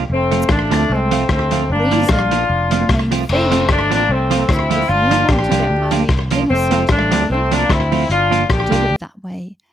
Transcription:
0.09 F1 A3 C4
0.31 F3 A3 C4 F4, closed hi-hat
0.49 A1 A3 D4, kick, cross-stick
0.70 D2 F3 A3 C4 F4, closed hi-hat
0.89 C2 A3 C4
1.11 F3 A3 C4 F4, closed hi-hat
1.29 D2 A3 C4, kick, cross-stick
1.51 F3 A3 C4 F4, closed hi-hat
1.70 G1 A#3 D4
1.91 F3 A#3 D4 F4, closed hi-hat
2.09 A#1 D4 F4, kick, cross-stick
2.31 F3 A#3 D4 F4, closed hi-hat
2.49 F1
2.71 F3 A3 C4 F4, closed hi-hat
2.89 C2, kick, cross-stick
3.11 F3 A3 C4 F4, closed hi-hat
3.29 F1 A3 C4, crash
3.51 F3 A3 C4 F4, closed hi-hat
3.69 G1 A3 D4, kick, cross-stick
3.90 A1 F3 A3 A#3 C4 F4, closed hi-hat
3.94 D4
4.09 C2 A3 C4
4.30 F3 A3 C4 F4, closed hi-hat
4.49 D2 C4 E4, kick, cross-stick
4.70 F3 A3 C4 F4, closed hi-hat
4.89 G1 D4 F4
5.10 F3 A#3 D4 F4, closed hi-hat
5.29 A#1 D4 G4, kick, cross-stick
5.51 C2 F3 A#3 D4 F4, closed hi-hat
5.70 D2
5.91 F3 A#3 D4 F4, closed hi-hat
6.09 C2, kick, cross-stick
6.31 F3 A#3 D4 F4, closed hi-hat
6.50 F1 A3 C4
6.71 F3 A3 C4 F4, closed hi-hat
6.89 A1 A3 D4, kick, cross-stick
7.11 D2 F3 A3 C4 F4, closed hi-hat
7.30 C2 A3 C4
7.51 F3 A3 A#3 C4 D4 F4, closed hi-hat
7.70 D2 C4 E4, kick, cross-stick
7.92 F3 A3 C4 F4, open hi-hat
8.09 G1 D4 F4, hi-hat pedal
8.30 F3 A#3 D4 F4, closed hi-hat
8.50 A#1 D4 G4, kick, cross-stick
8.70 C2 F3 A#3 D4 F4, closed hi-hat
8.90 D2

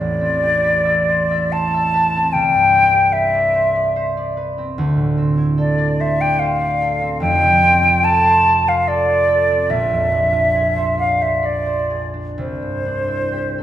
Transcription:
Already playing: A1 C4 A4 C5 D5 E5
0.00 E2
0.21 C4
0.43 G4
0.64 B4
0.85 E5
1.08 C5
1.31 E5
1.52 C5 A5
1.74 E5
1.94 B4
2.15 C4
2.33 C2 G5
2.55 G2
2.73 C4
2.93 G4
3.13 B4 E5
3.34 D5
3.54 C5
3.75 D5
3.96 C5
4.17 D5
4.37 B4
4.58 C4
4.78 D2
4.97 A2
5.17 C4
5.37 E4
5.58 A4 D5
5.78 D5
6.00 C5 E5
6.21 D5 G5
6.39 C5 F5
6.60 D5
6.81 A4
7.02 C4
7.20 F1 F2 G5
7.43 C3
7.62 C4
7.83 F4
8.03 A4 A5
8.26 C5
8.47 A4
8.67 C5 F5
8.87 A4 D5
9.08 C5
9.29 A4
9.50 C4
9.70 A#1 E5
9.91 F2
10.11 D4
10.32 F4
10.55 G#4
10.76 C5
10.98 D5 F5
11.20 C5 E5
11.43 D5
11.66 C5
11.90 G#4
12.14 D4
12.38 C2 C5
12.62 G2
12.86 D4
13.08 E4
13.33 G4
13.58 A4

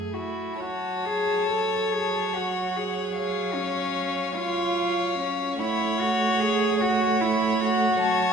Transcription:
Already playing: F#2 A3 G#4
0.14 E4 F#4
0.60 F#3 F#4 C#5 A5
1.05 G#4
1.49 A4
1.92 G#4
2.33 F#4 F#5
2.76 G#4
3.16 C#5 F5
3.54 C#4
4.35 F4 C#5 F5
5.19 C#4
5.60 A3 E4 C#5 F#5
6.00 F#4
6.41 G#4
6.81 F#4 C#5 F#5
7.21 E4
7.60 F#4
7.99 F#3 C#5 A5

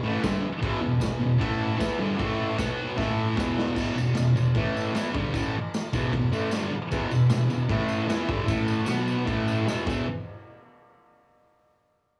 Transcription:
Already playing: G#4 B4 C#5
0.03 A2 E3 A3
0.19 G#4 B4 E5
0.23 G2 D3 G3, kick, snare, tambourine, crash
0.43 muted distorted electric guitar stroke
0.60 E2 B2 E3 G#4 B4 E5, kick, crash
0.82 E2 B2
0.98 E2 B2 G#4 B4 D#5, tambourine
1.02 kick, snare, crash
1.20 E2 B2
1.39 A2 E3 A3 E4 A4 E5, kick, crash
1.78 E3 B3 E4 G#4 B4 E5, kick, snare, tambourine, crash
1.98 G2 D3 G3
2.17 A2 E3 A3 E4 A4 E5, kick, crash
2.57 B2 F#3 B3 F#4 B4 F#5, kick, snare, tambourine, crash
2.96 A2 E3 A3 E4 A4 E5, kick, snare
3.36 E2 B2 E3 G#4 B4 E5, kick, snare
3.40 tambourine
3.58 snare
3.74 E2 B2 E3, kick, crash, tambourine
3.95 E2 B2, tambourine
4.14 E2 B2, snare, tambourine, crash
4.36 E2 B2, tambourine
4.55 A2 E3 A3, kick, crash
4.77 tambourine
4.94 E3 B3 E4, snare, tambourine, crash
5.12 G2 D3 G3, kick
5.34 A2 E3 A3, kick, tambourine, crash
5.74 snare, tambourine, crash
5.93 E2 B2 E3, kick, tambourine
6.13 E2 B2, kick, crash
6.33 A2 E3 A3, tambourine
6.51 G2 D3 G3, snare, tambourine, crash
6.71 muted distorted electric guitar stroke
6.90 E2 B2 E3 G#4 B4 E5, kick, tambourine, crash
7.09 E2 B2 G#4 B4 E5, tambourine
7.29 E2 B2 G#4 B4, snare, tambourine, crash
7.33 E5
7.49 E2 B2, tambourine
7.69 A2 E3 A3 E4 A4 E5, kick, crash
7.89 tambourine
8.08 E3 B3 E4 G#4 B4 E5, snare, tambourine, crash
8.28 G2 D3 G3, kick
8.44 A2 E3 E4 A4 E5
8.48 A3, kick, tambourine, crash
8.61 E4 A4 F#5
8.68 tambourine
8.83 B2 F#4 B4 F#5, tambourine
8.87 F#3 B3, snare, crash
9.08 tambourine
9.25 A2 E3 A3 E4 A4 E5, kick, tambourine, crash
9.48 tambourine
9.64 E2 B2 G#4 B4 E5, snare
9.68 E3, tambourine
9.86 E2 B2 E3 G#4 B4 E5, kick, crash, tambourine

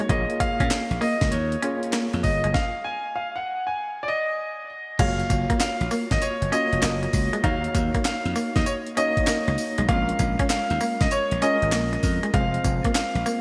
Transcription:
Already playing: A#3 D#4 F#4 A#4
0.09 A#1 A#3 F4 G#4 C#5 D#5, kick, closed hi-hat
0.30 closed hi-hat
0.40 F5, muted clean electric guitar stroke, muted slap bass stroke, kick, closed hi-hat
0.60 A#2 C#4, kick, closed hi-hat
0.70 muted slap bass stroke, snare, clap, closed hi-hat
0.91 A#1, closed hi-hat
1.01 A#3 D#5, open hi-hat
1.21 C#2, kick, snare, closed hi-hat
1.31 D#2 C#5, closed hi-hat
1.52 closed hi-hat
1.62 A#3 C#4 F4 G#4 C#5, closed hi-hat
1.83 closed hi-hat
1.93 A#3, snare, clap, closed hi-hat
2.13 F2, muted clean electric guitar stroke, closed hi-hat
2.23 G1 D#5, kick, open hi-hat
2.44 F#1 G#3, closed hi-hat
2.54 F5, kick, snare
2.84 G#5
3.16 F5
3.36 F#5
3.67 G#5
4.03 D5
4.08 D#5
4.99 F#1 G#3 A#3 F4 F#4 C#5 F5, kick, closed hi-hat, crash
5.20 closed hi-hat
5.30 F#1, muted clean electric guitar stroke, kick, closed hi-hat, tambourine
5.50 A#3, kick, closed hi-hat
5.60 F5, snare, clap, closed hi-hat, tambourine
5.81 A#1, closed hi-hat
5.91 A#3, open hi-hat, tambourine
6.11 G#1 D#5, kick, snare, closed hi-hat
6.22 C#5, closed hi-hat, tambourine
6.42 F#1, closed hi-hat
6.52 A#3 C#4 F4 F#4 C#5 D#5, closed hi-hat, tambourine
6.72 F1, closed hi-hat
6.82 F#1 A#3, snare, clap, closed hi-hat, tambourine
7.03 muted clean electric guitar stroke, closed hi-hat
7.13 C#2, kick, open hi-hat, tambourine
7.33 G#3, closed hi-hat
7.44 D#2 A#3 D#4 F#4 C#5 F5, kick, closed hi-hat
7.64 closed hi-hat
7.75 D#2, muted clean electric guitar stroke, kick, closed hi-hat, tambourine
7.94 A#3, kick, closed hi-hat
8.05 F5, snare, clap, closed hi-hat, tambourine
8.25 F2, closed hi-hat
8.36 A#3, open hi-hat, tambourine
8.56 D#2 D#5, kick, snare, closed hi-hat
8.66 C#5, closed hi-hat, tambourine
8.86 closed hi-hat
8.97 A#3 C#4 D#4 F#4 C#5 D#5, closed hi-hat, tambourine
9.17 kick, closed hi-hat
9.27 A#3, muted slap bass stroke, snare, clap, closed hi-hat, tambourine
9.48 C#2, muted clean electric guitar stroke, closed hi-hat
9.58 open hi-hat, tambourine
9.78 B1 G#3, closed hi-hat
9.88 A#1 G#3 A#3 C4 F4 A#4 F5, kick, closed hi-hat
9.96 C#4
10.09 closed hi-hat
10.19 A#1, muted clean electric guitar stroke, kick, closed hi-hat, tambourine
10.39 C#4, kick, closed hi-hat
10.50 F5, snare, clap, closed hi-hat, tambourine
10.70 D#2, closed hi-hat
10.80 A#3, open hi-hat, tambourine
11.01 C#2 D#5, kick, snare, closed hi-hat
11.11 C#5, closed hi-hat, tambourine
11.31 A#1, closed hi-hat
11.42 G#3 C#4 F4 A#4 D#5, closed hi-hat, tambourine
11.62 G#1, closed hi-hat
11.72 A#1 A#3, snare, clap, closed hi-hat, tambourine
11.93 muted clean electric guitar stroke, closed hi-hat
12.03 F2, kick, open hi-hat, tambourine
12.23 G#3, closed hi-hat
12.34 F1 G#3 C4 F4 C5 F5, kick, closed hi-hat
12.54 closed hi-hat
12.64 F1, muted clean electric guitar stroke, kick, closed hi-hat, tambourine
12.84 A#3, kick, closed hi-hat
12.95 F5, snare, clap, closed hi-hat, tambourine
13.15 A#1, closed hi-hat
13.26 A#3, open hi-hat, tambourine

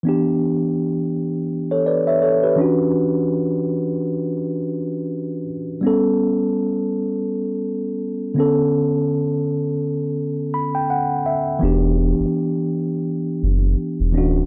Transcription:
0.03 E3 B3 D4
0.09 G4
1.71 A4 C#5
1.86 B4 D5
2.07 C#5 E5
2.22 A4 C#5
2.43 G4 B4
2.56 E3 C#4 D4
2.61 F#4
5.81 G3 B3 C#4
5.87 A4
8.34 D3 B3 C#4
8.40 A4
10.54 B5
10.75 G5
10.90 F#5
11.26 E5
11.59 E1 E3 B3 D4
11.65 G4
12.19 F#1
13.43 F#1
14.00 E1
14.12 D1 E3 C#4 D4
14.18 F#4

